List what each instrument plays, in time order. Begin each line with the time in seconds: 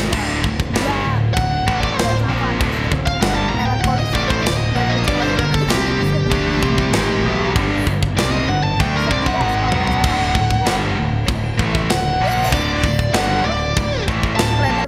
Already playing: distorted electric guitar G#2 D#3 G#3
0.12 picked electric bass D1, distorted electric guitar D2 A2 D3, kick, crash
0.44 picked electric bass D1, distorted electric guitar D2 A2, kick
0.60 kick
0.74 picked electric bass G1, distorted electric guitar G2 D3 G3, snare, crash
1.05 picked electric bass D1, distorted electric guitar D2 A2
1.34 picked electric bass D1, distorted electric guitar D2 A2, lead electric guitar F#5, kick, crash
1.67 picked electric bass A1, distorted electric guitar A2 E3 A3, kick
1.80 lead electric guitar D5, kick
1.97 picked electric bass D1, distorted electric guitar D2 A2, lead electric guitar C5, snare, crash
2.28 picked electric bass A#1, distorted electric guitar A#2 F3 A#3
2.60 picked electric bass D1, distorted electric guitar D2 A2 D3, kick, crash
2.91 picked electric bass D1, distorted electric guitar D2 A2, kick
3.06 lead electric guitar F5, kick
3.21 picked electric bass G1, distorted electric guitar G2 D3 G3, lead electric guitar F#5, snare, crash
3.34 lead electric guitar A5
3.49 picked electric bass D1, distorted electric guitar D2 A2, lead electric guitar A#5
3.65 lead electric guitar G5
3.81 picked electric bass D1, distorted electric guitar D2 A2, lead electric guitar F#5, kick, crash
3.98 lead electric guitar D#5
4.14 picked electric bass A1, distorted electric guitar A2 E3 A3, lead electric guitar D5, kick
4.28 lead electric guitar C5, kick
4.43 picked electric bass D1, distorted electric guitar D2 A2, lead electric guitar D5, crash
4.47 snare
4.58 lead electric guitar D#5
4.75 picked electric bass A#1, distorted electric guitar A#2 F3 A#3, lead electric guitar F#5
4.90 lead electric guitar D#5
5.07 picked electric bass G1, distorted electric guitar G2 D3 G3, lead electric guitar D5, kick, crash
5.21 lead electric guitar C5
5.38 picked electric bass G1, distorted electric guitar G2 D3, lead electric guitar A#4, kick
5.54 lead electric guitar A4, kick
5.67 picked electric bass C2, distorted electric guitar C3 G3 C4, lead electric guitar G4, snare, crash
5.99 picked electric bass G1, distorted electric guitar G2 D3
6.30 picked electric bass D2, distorted electric guitar D3 A3 D4, kick, crash
6.61 picked electric bass C2, distorted electric guitar C3 G3 C4, kick
6.78 kick
6.91 picked electric bass G#1, distorted electric guitar G#2 D#3 G#3, snare, crash
7.23 picked electric bass B1, distorted electric guitar B2 F#3 B3
7.55 picked electric bass G1, distorted electric guitar G2 D3 G3, kick, crash
7.87 picked electric bass G1, distorted electric guitar G2 D3, kick
8.03 kick
8.17 picked electric bass C2, distorted electric guitar C3 G3 C4, lead electric guitar D5, snare, crash
8.32 lead electric guitar D#5
8.48 picked electric bass G1, distorted electric guitar G2 D3, lead electric guitar F#5
8.64 lead electric guitar A5
8.80 picked electric bass D2, distorted electric guitar D3 A3 D4, lead electric guitar G5, kick, crash
8.96 lead electric guitar A#4
9.10 picked electric bass C2, distorted electric guitar C3 G3 C4, lead electric guitar D5, kick
9.26 lead electric guitar F#5, kick
9.41 picked electric bass G#1, distorted electric guitar G#2 D#3 G#3, high tom
9.71 picked electric bass B1, distorted electric guitar B2 F#3 B3, mid tom
9.87 floor tom
10.03 picked electric bass D1, distorted electric guitar D2 A2 D3, kick, crash
10.35 picked electric bass D1, distorted electric guitar D2 A2, kick
10.51 kick
10.65 picked electric bass G1, distorted electric guitar G2 D3 G3, snare, crash
10.96 picked electric bass D1, distorted electric guitar D2 A2
11.27 picked electric bass D1, distorted electric guitar D2 A2, kick, crash
11.58 picked electric bass A1, distorted electric guitar A2 E3 A3, kick
11.75 kick
11.89 picked electric bass D1, distorted electric guitar D2 A2, lead electric guitar F#5, snare, crash
12.21 picked electric bass A#1, distorted electric guitar A#2 F3 A#3
12.52 picked electric bass D1, distorted electric guitar D2 A2 D3, lead electric guitar D5, kick, crash
12.83 picked electric bass D1, distorted electric guitar D2 A2, kick
12.99 kick
13.13 picked electric bass G1, distorted electric guitar G2 D3 G3, lead electric guitar F#5, snare, crash
13.44 picked electric bass D1, distorted electric guitar D2 A2, lead electric guitar D5
13.76 picked electric bass D1, distorted electric guitar D2 A2, kick, crash
14.08 picked electric bass A1, distorted electric guitar A2 E3 A3, kick
14.23 kick
14.36 picked electric bass D1, distorted electric guitar D2 A2, lead electric guitar A5, snare, crash
14.68 picked electric bass A#1, distorted electric guitar A#2 F3 A#3